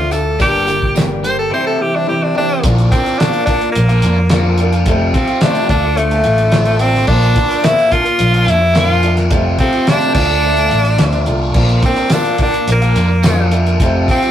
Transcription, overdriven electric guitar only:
Already playing: A3
0.12 D3 A3
0.40 G2 D3 G3
0.67 G2 D3
0.95 G2 D3
1.23 G2 D3
1.50 C3 E3 G3
1.79 C3 E3
2.06 C3 E3
2.35 C3 E3
2.63 A#2 D3 A#3 D4 F4
3.05 A#3 D4 F4
3.20 A#2 D3 A#3 D4 F4
3.47 D3 A#3 D4 F4
3.62 muted overdriven electric guitar stroke
3.88 A#3 D4 F4
4.02 D3 A#3 D4 F4
4.18 muted overdriven electric guitar stroke
4.30 A#2 D3 A#3 D4 F4
4.72 A#3 D4 F4
4.87 F2 C3 F3 A3 C4 F4
5.29 F3 A3 C4 F4
5.41 F2 C3 F3 A3 C4 F4
5.70 D3 A3 D4 F4
5.84 muted overdriven electric guitar stroke
6.12 A3 D4 F4
6.26 D3 A3 D4 F4
6.40 muted overdriven electric guitar stroke
6.53 D3 A3 D4 F4
6.96 A3 D4 F4
7.09 A#2 D3 A#3 D4 F4
7.50 A#3 D4 F4
7.63 A#2 D3 A#3 D4 F4
7.91 D3 A#3 D4 F4
8.04 muted overdriven electric guitar stroke
8.32 A#3 D4 F4
8.46 D3 A#3 D4 F4
8.60 muted overdriven electric guitar stroke
8.73 A#2 D3 A#3 D4 F4
9.15 A#3 D4 F4
9.29 F2 C3 F3 A3 C4 F4
9.72 F3 A3 C4 F4
9.87 F2 C3 F3 A3 C4 F4
10.14 D3 A3 D4 F4
10.29 muted overdriven electric guitar stroke
10.56 A3 D4 F4
10.71 D3 A3 D4 F4
10.85 muted overdriven electric guitar stroke
10.98 D3 A3 D4 F4
11.41 A3 D4 F4
11.54 A#2 D3 A#3 D4 F4
11.97 A#3 D4 F4
12.12 A#2 D3 A#3 D4 F4
12.40 D3 A#3 D4 F4
12.55 muted overdriven electric guitar stroke
12.82 A#3 D4 F4
12.95 D3 A#3 D4 F4
13.09 muted overdriven electric guitar stroke
13.23 A#2 D3 A#3 D4 F4
13.65 A#3 D4 F4
13.80 F2 C3 F3 A3 C4 F4
14.22 F3 A3 C4 F4

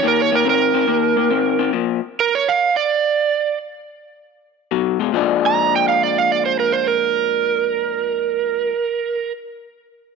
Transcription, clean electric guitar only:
0.03 D#3 A#3
0.32 D#3 A#3
0.45 D#3 C4
0.74 D#3 C4
0.87 D#3 A#3
1.16 D#3 A#3
1.30 D#3 C4
1.59 D#3 C4
1.73 A#2 F3
4.71 B2 F#3
4.99 B2 G#3
5.12 A#2 F3 G#3 D4

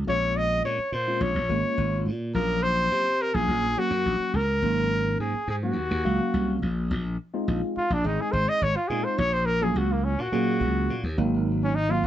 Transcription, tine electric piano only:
0.07 G#3 C4 C#4 F4
1.07 G#3 C4 C#4 F4
1.49 G#3 A#3 C#4 F4
2.35 F#3 A#3 C#4 F4
3.34 F#3 A#3 C#4 F4
3.77 F#3 A#3 C#4 F#4
4.62 F#3 A#3 C#4 D#4
5.63 F#3 A#3 C#4 D#4
6.05 F#3 A#3 C#4 F5
7.34 G#3 C4 D#4 F4
8.04 G#3 C4 D#4 G#4
8.90 G#3 C4 D#4 F4
9.61 F#3 A#3 C#4 F4
10.32 F#3 A#3 C#4 G#4
11.18 F#3 A#3 C4 D#4
11.89 F#3 A#3 C4 F4

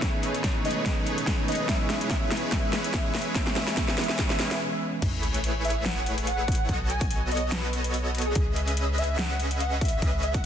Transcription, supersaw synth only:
0.02 A3 D#4 G#4 B4 C#5
0.65 A3 D#4 G#4 B4 C#5
0.86 A3 D#4
1.48 A3 D#4 G#4 B4 C#5
1.69 C#5
2.11 G#3 E4 G#4 C#5
2.52 G#3 E4 G#4
3.35 G#3 E4 G#4 C#5
3.56 G#3 E4 G#4 B4 C#5
3.77 G#3 E4 G#4 C#5
3.98 G#3 E4 G#4 B4 C#5
4.19 G#3 E4 G#4 C#5
4.39 G#3 E4 G#4 B4 C#5
5.02 A3 E4 G#4 B4 C#5
5.64 A3 E4 G#4 B4 C#5
6.69 B3 F#4 A4 C#5 D#5
7.31 B3 F#4 A4 C#5 D#5
8.36 C#4 G#4 B4 D#5 E5
8.98 C#4 G#4 B4 D#5 E5
10.02 C#4 G#4 B4 D#5 E5

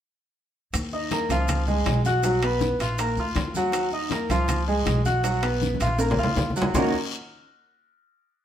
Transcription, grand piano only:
0.93 D#4 D#5 D#6
1.12 A#3 A#4 A#5
1.31 F3 F4 F5
1.68 G#3 G#4 G#5
2.06 F#4 F#5 F#6
2.25 F#3 F#4 F#5
2.43 B3 B4 B5
2.81 F4 F5 F6
3.00 A#3 A#4 A#5
3.19 F4 F5 F6
3.57 F#3 F#4 F#5
3.93 D#4 D#5 D#6
4.12 A#3 A#4 A#5
4.31 F3 F4 F5
4.68 G#3 G#4 G#5
5.06 F#4 F#5 F#6
5.24 F#3 F#4 F#5
5.42 B3 B4 B5
5.82 F4 F5 F6
6.00 A#3 A#4 A#5
6.19 F4 F5 F6
6.56 F#3 F#4 F#5
6.75 D#3 A#3 C#4 D#4 F#4 A#4

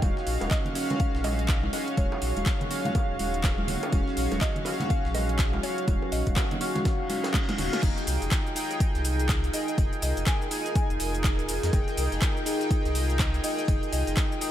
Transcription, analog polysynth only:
0.02 C#4 F#4 F5
0.75 C#4 F#4 F5
1.73 C#4 F#4 F5
1.97 C#4 F#4 F5
2.70 C#4 F#4 F5
3.92 C#4 F#4 F5
4.65 C#4 F#4 F5
5.63 C#4 F#4 F5
5.87 C#4 F#4 F5
6.61 C#4 F#4 F5
7.09 C#4 F#4 F5
7.58 C#4 F#4 F5
7.82 D#4 G#4 G5
8.55 D#4 G#4 G5
9.53 D#4 G#4 G5
9.77 D#4 G#4 G5
10.50 D#4 G#4 G#5
11.72 D#4 G#4 G5
12.46 D#4 G#4 G5
13.43 D#4 G#4 G5
13.67 D#4 G#4 G5
14.41 D#4 G#4 G5

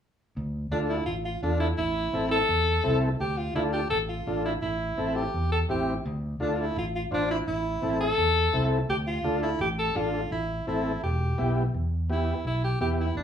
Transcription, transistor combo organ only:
0.72 D4 F4 A4
1.43 D4 F4 A4
2.13 C4 E4 A4
2.84 C4 E4 A4
3.55 D4 F4 A4
4.27 D4 F4 A4
4.98 C4 E4 A4
5.69 C4 E4 G4
6.40 D4 F4 A4
7.11 D4 F4 C5
7.82 C4 E4 A4
8.53 C4 E4 A4
9.24 D4 F4 A4
9.95 D4 F4 A4
10.67 C4 E4 A4
11.38 B3 E4 G4
12.09 B3 E4 G4
12.81 B3 E4 G4

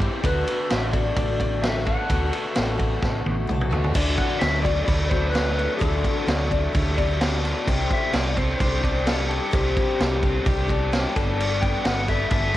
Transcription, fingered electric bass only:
0.24 D2
0.72 A1
1.17 A1
2.10 D2
2.57 A1
3.03 A1
3.26 A1
3.49 B1
3.72 D2
3.96 D2
4.42 D2
4.88 D2
5.82 D2
6.27 D2
6.75 D2
7.68 C2
8.14 C2
8.61 C2
9.53 C2
10.00 C2
10.46 C2
11.17 G1
11.85 G1
12.31 G1

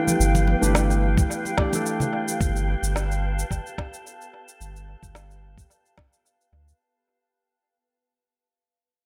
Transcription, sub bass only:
0.20 G1
0.62 G1
2.41 G1
2.83 G1
3.51 G1
4.61 G1
5.03 G1
6.52 D2

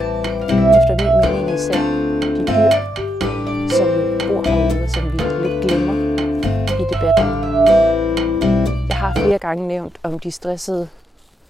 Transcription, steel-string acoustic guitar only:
Already playing: E3 G3 C4 E4
0.48 G3 C4 E4
0.72 muted steel-string acoustic guitar stroke
1.22 D3 A3 B3 F4
1.72 D3 A3 C4 F4
2.47 A3 C4 F4
2.72 muted steel-string acoustic guitar stroke
3.22 D3 G3 D4 G4
3.70 E3 G3 C4 E4
4.45 G3 C4 E4
4.70 muted steel-string acoustic guitar stroke
5.19 D3 A3 B3 F4
5.69 D3 A3 C4 F4
6.43 A3 C4 F4
6.68 muted steel-string acoustic guitar stroke
7.17 D3 G3 D4 G4
7.67 E3 G3 C4 E4
8.41 G3 C4 E4
8.66 muted steel-string acoustic guitar stroke
9.15 D3 A3 B3 F4

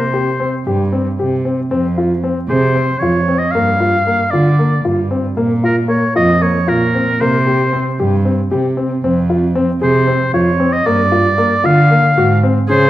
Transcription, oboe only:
Already playing: C5
2.50 C5
2.99 C#5
3.39 D#5
3.51 F5
4.31 D5
5.65 A#4
5.89 C#5
6.16 D#5
6.43 C#5
6.69 A#4
7.21 C5
9.83 C5
10.34 C#5
10.73 D#5
10.87 D5
11.66 F5
12.69 C5

